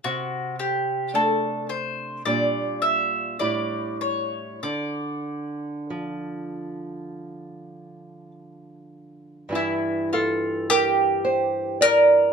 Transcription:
0.04 C3 F#4
0.59 G4
1.14 A3 D4 A4
1.69 C5
2.25 A#2 G3 D4 D5
2.82 E5
3.39 A2 G3 E4 D5
4.01 C#5
4.63 D3 D5
5.90 F3
9.49 G2 E3 E4
9.55 E4
10.13 F4 A4
10.70 G4 A#4
11.25 C5
11.81 A#4 D5

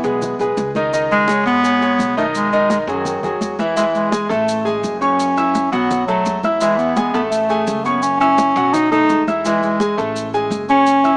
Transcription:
Already playing: B3
0.04 B1 G#3 G#4 B4, high conga, maracas
0.22 high conga, low conga, maracas
0.39 B1 G#3 G#4 B4, high conga, maracas
0.57 C#2, high conga, maracas
0.75 D#3 D#4 D#5, high conga, maracas
0.93 D#3 D#4 D#5, high conga, maracas
1.10 G#3, high conga, maracas
1.28 G#3 G#4 C#5, high conga, maracas
1.46 G#1 B3, high conga, maracas
1.63 G#3 G#4 C#5, high conga, maracas
1.81 G#3 G#4 C#5, high conga, maracas
1.99 B1, high conga, maracas
2.17 D#3 A3 D#4 D#5, high conga, maracas
2.35 G#3, high conga, maracas
2.52 D#3 D#4 D#5, high conga, maracas
2.70 G#3, high conga, maracas
2.87 F#2 D#3 F#3 F#4 G#4, high conga, maracas
3.05 high conga, low conga, maracas
3.23 F#2 F#3 F#4 G#4, high conga, low conga, maracas
3.41 E2, high conga, maracas
3.59 E3 E4 E5, high conga, maracas
3.76 E3 G#3 E4 E5, high conga, maracas
3.94 G#3, high conga, maracas
4.11 G#3 G#4 G#5, high conga, maracas
4.29 A1 A3 A4 A5, high conga, maracas
4.48 high conga, maracas
4.65 G#3 G#4 G#5, high conga, maracas
4.83 F#1, high conga, maracas
5.01 C#4 C#5 C#6, high conga, maracas
5.20 high conga, maracas
5.37 E4 E5 E6, high conga, maracas
5.55 high conga, maracas
5.72 B1 F#3 B3 F#4 F#5, high conga, maracas
5.91 high conga, low conga, maracas
6.07 F#3 A3 A4 A5, high conga, maracas
6.26 E2, high conga, maracas
6.43 E4 E5 E6, high conga, maracas
6.60 E3 G#3 E4 E5, high conga, maracas
6.77 B3, high conga, maracas
6.96 G#3 G#4 G#5, high conga, maracas
7.13 A1 A3 B3 A4 A5, high conga, maracas
7.30 A3, high conga, maracas
7.49 A3 G#4 G#5, high conga, maracas
7.67 F#1, high conga, maracas
7.84 B3 C#4 C#5 C#6, high conga, maracas
8.02 C#4, high conga, maracas
8.20 C#4 E4 E5 E6, high conga, maracas
8.38 high conga, maracas
8.56 B1 F#3 F#4 F#5, high conga, maracas
8.73 D#4, high conga, low conga, maracas
8.91 A3 D#4 A4 A5, high conga, low conga, maracas
9.09 E2, high conga, maracas
9.28 E4 E5 E6, high conga, maracas
9.44 E3 G#3 E4 E5, high conga, maracas
9.63 G#3, high conga, maracas
9.80 G#3 G#4 G#5, high conga, maracas
9.98 A1 A3 A4 A5, high conga, maracas
10.16 high conga, maracas
10.33 G#3 G#4 G#5, high conga, maracas
10.50 F#1, high conga, maracas
10.69 C#4 C#5 C#6, high conga, maracas
10.87 high conga, maracas
11.04 E4 E5 E6, high conga, maracas

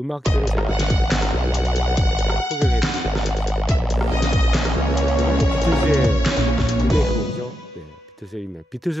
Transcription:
0.26 G#1 D#5, kick, closed hi-hat
0.47 closed hi-hat
0.58 cross-stick
0.69 G#1 F#5
0.79 snare, closed hi-hat
0.90 kick, closed hi-hat
1.11 snare, clap, closed hi-hat
1.22 cross-stick, closed hi-hat
1.33 B1 F#5
1.54 closed hi-hat
1.65 closed hi-hat
1.76 closed hi-hat
1.97 G#1, kick, closed hi-hat
2.19 closed hi-hat
2.29 cross-stick
2.51 closed hi-hat
2.62 kick, closed hi-hat
2.83 snare, clap, closed hi-hat
2.94 closed hi-hat
3.04 G#1
3.15 cross-stick, snare
3.26 closed hi-hat
3.37 closed hi-hat
3.47 closed hi-hat
3.69 A#1 E3 A#3 C#4 E5, kick, closed hi-hat
3.90 closed hi-hat
4.01 cross-stick
4.12 A#1 D#5
4.22 snare, closed hi-hat
4.33 kick, closed hi-hat
4.54 snare, clap, closed hi-hat
4.65 cross-stick, closed hi-hat
4.76 C#2 C#5
4.97 closed hi-hat
5.08 closed hi-hat
5.19 closed hi-hat
5.40 A#1, kick, closed hi-hat
5.62 closed hi-hat
5.72 cross-stick
5.83 C#2
5.94 closed hi-hat
6.04 kick, closed hi-hat
6.26 snare, clap, closed hi-hat
6.37 A#1, closed hi-hat
6.58 A#1, kick, cross-stick, snare
6.69 closed hi-hat
6.79 closed hi-hat
6.90 G#1 G#3 G#4 B4 D#5, kick, crash, zap

